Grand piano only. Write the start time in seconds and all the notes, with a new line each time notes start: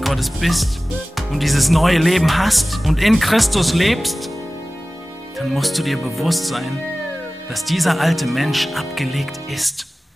Already playing: F3 C4 D#4 G#4
1.18 F#3 C4 D#4 G#4
1.73 F#3 C4 D#4 G#4
3.40 F#3 C4 D#4 G#4
3.95 F3 A#3 C#4 G#4
5.62 F#3 C#4 D#4 A#4
6.17 F#3 C#4 D#4 A#4
7.85 F#3 C#4 D#4 A#4
8.40 F3 C4 D#4 G#4